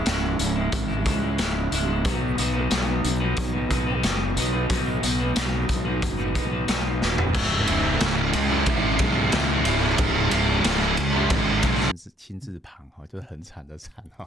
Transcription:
0.06 C#1 C#2 G#2 C#3 G#3 E4, snare, closed hi-hat
0.39 C#1, closed hi-hat
0.56 C#3 G#3 E4
0.72 G#1, kick, closed hi-hat
0.88 C#3 G#3 E4
1.05 C#2 G#2 C#3 G#3 E4, kick, closed hi-hat
1.21 C#3 G#3 E4
1.38 C#1 C#2 G#2 C#3 G#3 E4, snare, closed hi-hat
1.71 C#1 G#2 C#3 G#3 E4, closed hi-hat
1.88 C#3 G#3 E4
2.04 B1 B2 F#3 B3 D#4 F#4 B4, kick, closed hi-hat
2.38 B1 B3 D#4 F#4 B4, closed hi-hat
2.54 B3 D#4 F#4 B4
2.70 B1 B2 F#3 B3 D#4 F#4 B4, snare, closed hi-hat
3.04 B1, closed hi-hat
3.20 B3 D#4 F#4 B4
3.37 B1, kick, closed hi-hat
3.53 B3 D#4 F#4 B4
3.70 B1 B3 D#4 F#4 B4, kick, closed hi-hat
3.86 B3 D#4 F#4 B4
4.02 F#1 B2 F#3 B3 D#4 F#4 B4, snare, closed hi-hat
4.36 B1 B3 D#4 F#4 B4, closed hi-hat
4.53 B3 D#4 F#4 B4
4.69 B1 B2 F#3 B3 D#4 F#4 B4, kick, closed hi-hat
5.03 B1 B3 D#4 F#4 B4, closed hi-hat
5.19 B3 D#4 F#4 B4
5.36 B1 B2 F#3 B3 D#4 F#4 B4, snare, closed hi-hat
5.69 B1, kick, closed hi-hat
5.85 B3 D#4 F#4 B4
6.02 F#1, kick, closed hi-hat
6.18 B3 D#4 F#4 B4
6.34 B1 B3 D#4 F#4 B4, kick, closed hi-hat
6.51 B3 D#4 F#4 B4
6.67 B1 B2 F#3 B3 D#4 F#4 B4, snare, closed hi-hat
7.01 D#1 B3 D#4 F#4 B4, snare
7.18 B3 D#4 F#4 B4, floor tom
7.33 C#1 C#2 G#2 C#3 G#3 E4, kick, crash
7.67 C#1 G#2 C#3 G#3 E4, ride
8.00 C#1 C#2 G#2 C#3 G#3 E4, snare, ride
8.17 C#3 G#3 E4
8.33 C#2, muted distorted electric guitar stroke, ride
8.49 C#3 G#3 E4
8.66 G#1 G#2 C#3 G#3 E4, kick, ride
8.99 B1 G#2 C#3 G#3 E4, kick, ride
9.32 C#2 G#2 C#3 G#3 E4, snare, ride
9.49 C#3 G#3 E4
9.65 C#1 G#2 C#3 G#3 E4, ride
9.82 C#3 G#3 E4
9.97 C#1 C#2 G#2 C#3 G#3 E4, kick, ride
10.31 C#1 G#2 C#3 G#3 E4, ride
10.64 C#1 C#2 G#2 C#3 G#3 E4, snare, ride
10.81 C#3 G#3 E4
10.97 C#2, muted distorted electric guitar stroke, ride
11.13 C#3 G#3 E4
11.29 G#1 G#2 C#3 G#3 E4, kick, ride
11.62 B1 G#2 C#3 G#3 E4, kick, ride
11.81 snare

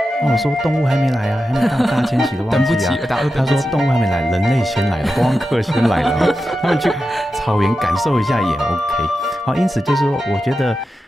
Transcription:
Already playing: D5 E5
0.05 F5
0.10 D5 F#5
0.27 A#4 D5 F5
0.59 A#4 D5 F5
0.73 D5 F5
0.90 A#4 D5 F5
1.23 A#4 D5 F5
1.38 D5 F5
1.53 A#4 D5 F5
1.87 A#4 D5 F5
2.04 D5 F5
2.19 G4 A#4 D#5 G5 A#5
2.50 A#4 D#5 G5 A#5
2.67 A#4 D#5 A#5
2.82 A#4 D#5 G5 A#5
3.13 A#4 D5 D#5 G5 A#5
3.31 A#4 D#5 A#5
3.47 G4 A#4 D#5 G5 A#5
3.63 G5
3.78 A#4 D#5 F5 G5 A#5
3.94 A#4 D#5 A#5
4.10 A#4 D5 G5 A#5
4.43 A#4 D5 G5 A#5
4.59 A#4 D5 A#5
4.75 G4 A#4 D5 G5 A#5
5.08 A#4 D5 G5 A#5
5.22 A#4 D5 A#5
5.40 A#4 D5 G5 A#5
5.71 A#4 D5 G5 A#5
5.87 A#4 D5 A#5
6.04 A4 D5 F#5
6.34 A4 D5 F#5 G5
6.43 F#5
6.51 D5 F#5
6.68 A4 D5 F#5
6.99 A4 D5 F#5 A5
7.16 D5 F#5
7.31 A4 D5 F#5 A5
7.48 D6
7.53 C6
7.62 A4 D5 F#5
7.78 D5 F#5 D6
7.95 A#4 D5 F5 A#5
8.11 C6
8.27 A#4 D5 F5
8.43 D5 F5 D6
8.59 A#4 D5 F5 D#6
8.63 D6
8.91 A#4 D5 F5
9.07 D5 F5
9.22 A#4 D5 F5
9.55 A#4 D5 F5
9.70 D5 F5
9.87 G4 A#4 D#5 G5 A#5 C6
9.93 A#5
10.13 G5
10.18 A#4 D#5 F5 G5 A#5
10.34 A#4 D#5 A#5
10.51 A#4 D#5 G5 A#5

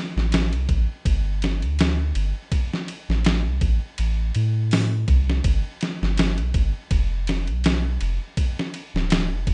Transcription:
0.16 A1, snare
0.32 snare, ride
0.53 C2, ride
0.69 A1, kick, ride
1.05 G1, kick, ride
1.42 snare, ride
1.62 D2, ride
1.79 snare, ride
2.15 G1, ride
2.52 kick, ride
2.74 snare
2.88 ride
3.09 A1, snare
3.25 snare, ride
3.46 C2
3.61 A1, kick, ride
3.98 A1, ride
4.35 A2, ride
4.71 snare, open hi-hat
5.08 C2, kick, ride
5.30 snare
5.44 G1, kick, ride
5.81 snare, ride
6.02 G1, snare
6.17 snare, ride
6.38 B1, ride
6.54 G1, kick, ride
6.91 F1, kick, ride
7.27 snare, ride
7.47 B1, ride
7.64 snare, ride
8.01 F1, ride
8.37 kick, ride
8.59 snare
8.74 ride
8.94 D1, snare
9.10 snare, ride
9.31 F1
9.47 D1, kick, ride

